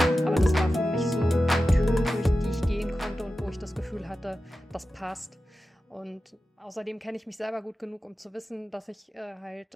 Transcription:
0.00 0.16 D#3 medium
0.00 0.35 F#3 medium
0.00 0.54 A#3 medium
0.00 0.26 B3 medium
0.00 0.74 D#4 medium
0.00 0.26 B4 medium
0.18 0.74 D#3 medium
0.18 closed hi-hat medium
0.27 0.36 G#3 medium
0.27 0.36 G#4 medium
0.37 0.73 D#2 loud
0.37 0.74 F#3 medium
0.37 0.73 F#3 medium
0.37 0.72 F#4 medium
0.37 kick medium
0.37 cross-stick medium
0.37 closed hi-hat medium
0.43 cross-stick medium
0.43 closed hi-hat medium
0.49 closed hi-hat medium
0.55 0.74 A#3 medium
0.55 clap loud
0.74 1.67 E2 medium
0.74 0.92 E4 medium
0.74 3.73 G#4 medium
0.74 3.73 E5 medium
0.74 0.92 E5 medium
0.74 6.74 G#5 medium
0.74 3.73 E6 medium
0.74 closed hi-hat medium
0.93 1.86 B2 medium
0.93 1.29 A#3 medium
0.93 1.29 A#4 medium
1.12 2.05 E3 medium
1.12 closed hi-hat medium
1.22 1.66 E2 loud
1.31 2.25 G#3 medium
1.31 1.49 B3 medium
1.31 1.48 B4 medium
1.31 closed hi-hat medium
1.50 1.77 B3 medium
1.50 clap loud
1.50 closed hi-hat medium
1.69 2.05 E1 loud
1.69 2.24 E2 medium
1.69 kick loud
1.69 closed hi-hat medium
1.78 1.87 G#3 medium
1.78 1.87 G#4 medium
1.88 2.43 B2 medium
1.88 2.23 A#3 medium
1.88 2.23 A#4 medium
1.88 cross-stick medium
1.88 closed hi-hat medium
1.97 cross-stick medium
1.97 closed hi-hat medium
2.06 2.62 E3 medium
2.06 clap loud
2.06 open hi-hat medium
2.25 2.46 E1 loud
2.25 3.18 E2 medium
2.25 2.43 G#3 medium
2.25 2.43 G#4 medium
2.25 kick loud
2.25 closed hi-hat medium
2.44 2.62 B1 loud
2.44 3.37 B2 medium
2.44 2.80 A#3 medium
2.44 2.80 A#4 medium
2.44 closed hi-hat medium
2.54 closed hi-hat medium
2.63 3.35 E1 loud
2.63 3.56 E3 medium
2.63 kick loud
2.63 closed hi-hat medium
2.82 3.76 G#3 loud
2.82 3.00 B3 medium
2.82 2.99 B4 medium
2.82 closed hi-hat medium
3.01 3.76 B3 medium
3.01 3.28 B3 medium
3.01 clap loud
3.01 closed hi-hat medium
3.20 3.76 E2 medium
3.20 closed hi-hat medium
3.29 3.38 G#3 medium
3.29 3.38 G#4 medium
3.38 3.75 B1 loud
3.38 3.75 B2 medium
3.38 3.74 F#3 medium
3.38 3.74 F#4 medium
3.38 kick medium
3.38 cross-stick medium
3.38 closed hi-hat medium
3.48 cross-stick medium
3.57 3.76 E3 medium
3.76 4.44 B1 loud
3.76 4.69 B2 medium
3.76 3.94 B3 medium
3.76 6.75 A#4 medium
3.76 3.94 B4 medium
3.76 6.75 F#5 medium
3.76 6.75 D#6 medium
3.76 kick loud
3.76 closed hi-hat medium
3.95 4.88 D#3 medium
3.95 4.31 C#4 medium
3.95 4.31 C#5 medium
4.14 5.07 F#3 medium
4.14 closed hi-hat medium
4.33 5.27 A#3 loud
4.33 4.50 D#4 medium
4.33 4.50 D#5 medium
4.33 closed hi-hat medium
4.42 4.58 B2 loud
4.52 5.46 B3 medium
4.52 4.79 D#4 medium
4.52 4.78 D#5 medium
4.52 clap loud
4.52 closed hi-hat medium
4.56 4.70 B1 loud
4.71 5.19 B1 loud
4.71 5.26 B2 medium
4.71 kick loud
4.71 closed hi-hat medium
4.80 4.89 B3 medium
4.80 4.89 B4 medium
4.89 5.45 D#3 loud
4.89 5.25 C#4 medium
4.89 5.25 C#5 medium
4.89 cross-stick medium
4.89 closed hi-hat medium
4.99 cross-stick medium
4.99 closed hi-hat medium
5.08 5.64 F#3 medium
5.08 clap loud
5.08 open hi-hat medium
5.18 5.27 F#2 loud
5.27 6.20 B2 medium
5.27 5.45 B3 medium
5.27 5.44 B4 medium
5.46 6.39 D#3 medium
5.46 5.82 A#3 medium
5.46 5.81 A#4 medium
5.65 6.58 F#3 medium
5.84 6.78 A#3 loud
5.84 6.01 B3 medium
5.84 6.01 B4 medium
6.02 6.78 B3 medium
6.02 6.30 B3 medium
6.02 6.29 B4 medium
6.22 6.78 B2 medium
6.31 6.40 G#3 medium
6.31 6.40 G#4 medium
6.40 6.78 D#3 medium
6.40 6.76 F#3 medium
6.40 6.76 F#4 medium
6.59 6.78 F#3 medium

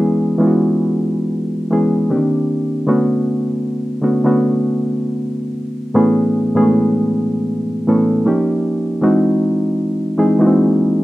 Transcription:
0.00 0.28 E3 loud
0.00 0.28 G#3 medium
0.00 0.29 B3 medium
0.00 0.29 C#4 medium
0.00 0.29 G#4 loud
0.39 1.51 E3 medium
0.39 1.51 G#3 medium
0.39 1.51 B3 medium
0.39 1.52 C#4 medium
0.39 0.46 F4 medium
0.47 1.55 F#4 medium
1.71 2.09 E3 medium
1.71 2.10 G#3 medium
1.71 2.10 B3 medium
1.71 2.10 C#4 medium
1.71 2.10 G#4 medium
2.09 2.17 D3 medium
2.09 2.76 A#3 medium
2.09 2.76 C4 medium
2.09 2.76 D4 medium
2.09 2.77 G4 medium
2.16 2.79 D#3 medium
2.87 3.86 D3 medium
2.87 3.86 A3 medium
2.87 3.86 B3 medium
2.87 3.87 C#4 medium
2.87 3.87 F#4 medium
4.02 4.20 D3 medium
4.02 4.20 A3 medium
4.02 4.21 B3 medium
4.02 4.21 C#4 medium
4.02 4.21 F#4 medium
4.24 5.51 D3 medium
4.24 5.51 A3 medium
4.24 5.51 B3 medium
4.24 5.51 C#4 medium
4.24 5.52 F#4 medium
5.94 6.44 A2 medium
5.94 6.44 E3 medium
5.94 6.44 A3 medium
5.94 6.44 B3 medium
5.94 6.45 C#4 medium
5.94 6.45 G#4 loud
6.55 7.67 A2 medium
6.55 7.67 E3 medium
6.55 6.61 G#3 medium
6.55 7.67 B3 medium
6.55 7.68 C#4 medium
6.55 7.68 G#4 medium
6.62 7.70 A3 medium
7.87 8.25 A2 medium
7.87 8.25 E3 medium
7.87 8.26 A3 medium
7.87 8.26 B3 medium
7.87 8.25 C#4 medium
7.87 8.26 A4 medium
8.25 8.91 F3 medium
8.25 8.92 A#3 medium
8.25 8.92 C#4 medium
8.25 8.92 D#4 medium
8.25 8.92 G4 medium
9.01 10.01 E3 medium
9.01 10.01 G#3 medium
9.01 10.01 C4 medium
9.01 10.02 D#4 medium
9.01 10.02 F#4 loud
10.17 10.36 E3 medium
10.17 10.36 G#3 medium
10.17 10.36 C4 medium
10.17 10.37 D#4 medium
10.17 10.37 G#4 medium
10.39 11.03 E3 medium
10.39 11.03 G#3 medium
10.39 10.45 A#3 medium
10.39 11.03 D#4 medium
10.39 11.03 F#4 medium
10.47 11.03 C4 medium

